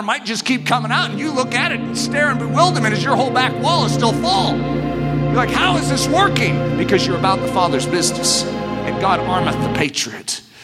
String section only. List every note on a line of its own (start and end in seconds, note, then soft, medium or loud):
0.39 8.01 D3 medium
0.60 9.84 A#3 soft
1.10 9.84 C4 medium
1.10 9.84 F4 medium
2.30 9.84 C5 medium
8.00 9.84 D#3 medium
8.08 9.84 G#3 medium
8.18 9.84 G#4 medium